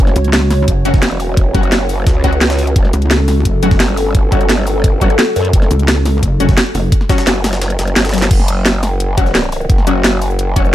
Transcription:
Already playing: analog synth pad C#4 F#4 C#5
0.00 wobble bass F#1
0.07 snare
0.16 wobble bass C#2, closed hi-hat, cabasa
0.24 closed hi-hat, cabasa
0.33 snare, closed hi-hat
0.51 snare, closed hi-hat, open hi-hat, cabasa
0.68 wobble bass F#1, kick, closed hi-hat
0.85 wobble bass F#1, synth stab F#3 C#4 F#4, closed hi-hat, cabasa
0.94 kick, snare, closed hi-hat
1.03 wobble bass E1, snare, closed hi-hat
1.11 closed hi-hat
1.20 open hi-hat, cabasa
1.37 kick, closed hi-hat
1.55 wobble bass F#1, synth stab F#3 C#4 F#4, kick, closed hi-hat, cabasa
1.63 closed hi-hat, cabasa
1.72 snare, closed hi-hat
1.89 closed hi-hat, open hi-hat, cabasa
2.07 wobble bass C#2, kick, snare, closed hi-hat
2.24 synth stab F#3 C#4 F#4, kick, closed hi-hat, cabasa
2.33 closed hi-hat
2.41 snare, closed hi-hat
2.50 snare, closed hi-hat
2.59 open hi-hat, cabasa
2.67 closed hi-hat
2.76 wobble bass F#1, analog synth pad A4, kick, closed hi-hat
2.85 snare
2.93 wobble bass C#2, closed hi-hat, cabasa
3.02 closed hi-hat, cabasa
3.11 snare, closed hi-hat
3.28 snare, closed hi-hat, open hi-hat, cabasa
3.45 wobble bass F#1, kick, closed hi-hat
3.63 wobble bass F#1, synth stab F#3 C#4 F#4, closed hi-hat, cabasa
3.71 kick, snare, closed hi-hat
3.80 wobble bass G1, snare, closed hi-hat
3.89 closed hi-hat
3.97 closed hi-hat, open hi-hat, cabasa
4.15 kick, closed hi-hat
4.32 synth stab F#3 C#4 F#4, kick, closed hi-hat, cabasa
4.41 closed hi-hat, cabasa
4.49 snare, closed hi-hat
4.67 closed hi-hat, open hi-hat, cabasa
4.84 kick, closed hi-hat
5.01 synth stab F#3 C#4 F#4, kick, closed hi-hat, cabasa
5.10 closed hi-hat
5.19 snare, closed hi-hat
5.36 wobble bass F#2, closed hi-hat, open hi-hat, cabasa
5.45 closed hi-hat
5.53 wobble bass F#1, kick, closed hi-hat
5.62 snare
5.71 wobble bass C#2, closed hi-hat, cabasa
5.79 closed hi-hat, cabasa
5.88 snare, closed hi-hat
6.05 snare, closed hi-hat, open hi-hat, cabasa
6.23 wobble bass F#1, kick, closed hi-hat
6.40 wobble bass F#1, synth stab F#3 C#4 F#4, closed hi-hat, cabasa
6.49 kick, snare, closed hi-hat
6.58 snare, closed hi-hat
6.66 closed hi-hat
6.75 wobble bass F#1, closed hi-hat, open hi-hat, cabasa
6.92 kick, closed hi-hat
7.01 snare
7.09 synth stab F#3 C#4 F#4, kick, snare, closed hi-hat, cabasa
7.18 snare, closed hi-hat, cabasa
7.27 wobble bass F#1, snare, closed hi-hat
7.44 snare, closed hi-hat, open hi-hat, cabasa
7.53 snare, closed hi-hat
7.62 snare, closed hi-hat
7.70 closed hi-hat
7.79 wobble bass F#1, snare, closed hi-hat, cabasa
7.88 closed hi-hat
7.96 wobble bass G1, snare, closed hi-hat
8.05 snare, closed hi-hat
8.09 snare, closed hi-hat
8.14 snare, closed hi-hat, open hi-hat, high tom, cabasa
8.18 snare, closed hi-hat
8.22 snare, closed hi-hat, cabasa
8.31 wobble bass F#1, kick, closed hi-hat, crash
8.40 snare
8.48 closed hi-hat, cabasa
8.66 snare, closed hi-hat
8.83 snare, closed hi-hat, open hi-hat, cabasa
9.00 closed hi-hat
9.18 synth stab F#3 C#4 F#4, kick, closed hi-hat, cabasa
9.26 snare, cabasa
9.35 snare, closed hi-hat
9.44 closed hi-hat
9.52 closed hi-hat, open hi-hat, cabasa
9.61 cabasa
9.70 wobble bass F#1, kick, closed hi-hat
9.78 snare
9.87 synth stab F#3 C#4 F#4, closed hi-hat, cabasa
10.04 snare, closed hi-hat
10.22 closed hi-hat, open hi-hat, cabasa
10.30 cabasa
10.39 closed hi-hat
10.56 synth stab F#3 C#4 F#4, kick, closed hi-hat, cabasa
10.65 wobble bass E1, cabasa

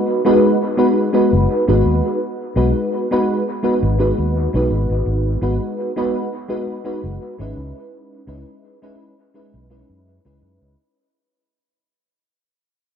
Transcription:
Already playing: fm electric piano G#3 B3 D#4 F#4 B4
0.25 fm electric piano G#3 B3 D#4 F#4 B4
0.77 fm electric piano G#3 B3 D#4 F#4 B4
1.13 fm electric piano G#3 B3 D#4 F#4 B4
1.33 fingered electric bass F#1
1.68 fingered electric bass G#1, fm electric piano G#3 B3 D#4 F#4 B4
1.85 fingered electric bass D#2
2.56 fingered electric bass B1, fm electric piano G#3 B3 D#4 F#4 B4
3.11 fm electric piano G#3 B3 D#4 F#4 B4
3.63 fm electric piano G#3 B3 D#4 F#4 B4
3.83 fingered electric bass G#1
3.98 fm electric piano G#3 B3 D#4 F#4 B4
4.18 fingered electric bass D#2
4.53 fingered electric bass B1, fm electric piano G#3 B3 D#4 F#4 B4
4.70 fingered electric bass G#1
4.89 fingered electric bass G#1
5.06 fingered electric bass G#1
5.41 fingered electric bass G#1, fm electric piano G#3 B3 D#4 F#4 B4
5.96 fm electric piano G#3 B3 D#4 F#4 B4
6.48 fm electric piano G#3 B3 D#4 F#4 B4
6.84 fm electric piano G#3 B3 D#4 F#4 B4
7.04 fingered electric bass F#1
7.38 fingered electric bass G#1, fm electric piano G#3 C#4 D#4 E4 B4
7.56 fingered electric bass C#2
8.27 fingered electric bass C#2, fm electric piano G#3 C#4 D#4 E4 B4
8.82 fm electric piano G#3 C#4 D#4 E4 B4
9.34 fm electric piano G#3 C#4 D#4 E4 B4
9.54 fingered electric bass B1
9.70 fm electric piano G#3 C#4 D#4 E4 B4
9.90 fingered electric bass F#2
10.25 fingered electric bass C#2, fm electric piano G#3 C#4 D#4 E4 B4
10.42 fingered electric bass F#2
10.61 fingered electric bass C#2

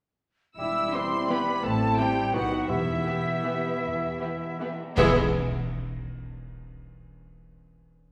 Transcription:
0.57 double bass section E1, french horn section G3 E4, bassoon G3, clarinet E4, cello section E4, cor anglais E5, violin section E6, flute E6
0.93 viola section E3 B3, cello section C4, violin section E4 G4 C6, cor anglais C5, flute C6
1.29 viola section E3 B3, cello section B3, violin section E4 G4 B5, cor anglais B4, flute B5
1.63 double bass section A1, cello section A3, french horn section C4, bassoon C4, cor anglais A4, violin section A5, flute A5
1.97 viola section E3 C4, cello section G3, violin section E4 A4 G5, cor anglais G4, flute G5
2.33 double bass section B1, viola section D#3 B3, cello section F#3, french horn section B3 D#4, bassoon B3, violin section B3 F#4 F#5, clarinet D#4, cor anglais F#4, flute F#5
2.68 timpani E2, double bass section E2, cello section E3, french horn section B3 G4, bassoon B3, cor anglais E4, clarinet G4, violin section E5, flute E5
3.06 viola section E3 B3, violin section B3 G4
3.44 viola section E3 B3, violin section B3 G4
3.82 double bass section E2
4.20 viola section E3 B3, violin section B3 G4
4.60 viola section E3 B3, violin section B3 G4
4.97 timpani E2, double bass section E2, viola section E3 G#3, cello section E3, bassoon B3, french horn section B3 G#4, violin section B3 E4 E5, cor anglais E4, flute G#4, clarinet G#4, concert bass drum, crash

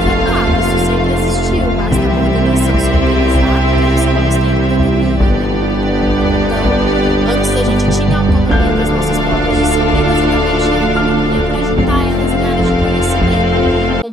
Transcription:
Already playing: tuba F1, double bass section F1, sub bass F1, cello section F2, ambient pad F3 F4 A4 C5, french horn section A3 F4, viola section A3, violin section F4 F5, grand piano A5 A6
0.06 synth pluck F3, taiko
0.26 synth pluck F4, grand piano G6
0.47 taiko low
0.69 synth pluck F3
0.89 synth pluck A3
1.30 synth pluck F3
1.50 taiko low
1.71 synth pluck A3
1.90 sub bass C2, double bass section C2, tuba C2, cello section C3, synth pluck C3, ambient pad G3 E4 G4 C5, french horn section G3 E4, viola section C4, violin section G4 E5, taiko
2.12 synth pluck E3
2.32 synth pluck E3
2.52 synth pluck C4
2.73 synth pluck C3, taiko
2.94 taiko low
3.34 synth pluck C3, taiko
3.56 synth pluck C4
3.76 taiko low
3.97 synth pluck C3
4.17 synth pluck E3
4.58 synth pluck C3
4.79 taiko low
5.00 synth pluck E3
5.18 tuba G1, sub bass G1, double bass section G1, cello section G2, ambient pad G3 D4 G4 B4, synth pluck G3, french horn section B3 D4, viola section B3, violin section G4 D5, taiko
5.41 synth pluck B3
5.62 synth pluck B3
5.82 synth pluck G4
6.02 synth pluck G3, taiko
6.24 taiko low
6.65 synth pluck G3, taiko
6.85 synth pluck G4
7.06 taiko low
7.27 synth pluck G3
7.47 synth pluck B3
7.68 taiko high
7.87 synth pluck G3, taiko mid
8.08 taiko mid
8.28 synth pluck B3, taiko low
8.48 sub bass D1, cello section D2, tuba D2, double bass section D2, synth pluck D3, ambient pad A3 D4 F4 A4, french horn section A3 F4, viola section D4, violin section A4 F5, grand piano G6, taiko
8.70 synth pluck F3
8.90 synth pluck F3
9.11 synth pluck D4
9.31 synth pluck D3, taiko
9.52 taiko low
9.93 synth pluck D3, taiko
10.13 synth pluck D4
10.34 taiko low
10.54 synth pluck D3
10.75 synth pluck F3
10.96 grand piano F6
11.16 synth pluck D3
11.37 taiko low
11.57 synth pluck F3
11.77 sub bass F1, tuba F1, double bass section F1, cello section F2, synth pluck F3, french horn section A3 F4, ambient pad A3 C4 F4 C5, viola section C4, violin section A4 F5, taiko
11.98 synth pluck A3
12.18 synth pluck A3
12.39 synth pluck F4
12.60 synth pluck F3, taiko
12.81 taiko low
13.21 synth pluck F3, taiko
13.42 synth pluck F4
13.63 taiko low
13.83 synth pluck F3

